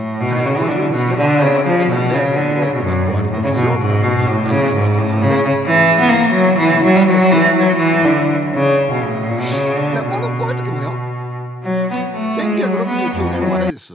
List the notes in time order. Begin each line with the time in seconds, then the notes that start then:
Already playing: A2
0.20 B2
0.46 C#3
0.58 E3
0.68 D3
0.92 B2
1.18 D3
1.41 C#3
1.66 F3
1.91 B2
2.13 C#3
2.36 D3
2.62 C#3
2.75 B2
2.84 F#2
3.09 G#2
3.30 A2
3.44 C#3
3.56 B2
3.79 G#2
4.03 B2
4.27 A2
4.51 C#3
4.75 G#2
4.98 A2
5.22 C#3
5.45 C#3
5.66 E3
5.99 B3
6.09 A#3
6.32 F#3
6.58 E3
6.83 F#3
6.96 G3
7.07 F#3
7.32 E3
7.55 F#3
7.78 E3
8.04 D3
8.54 C#3
8.91 B2
9.04 A2
9.28 A#2
9.39 B2
9.52 C#3
9.78 D3
9.92 C#3
10.03 B2
11.63 F#3
11.91 B3
12.14 A3
12.40 G#3
12.64 F#3
12.87 B3
13.16 F2
13.41 F#3
13.67 F3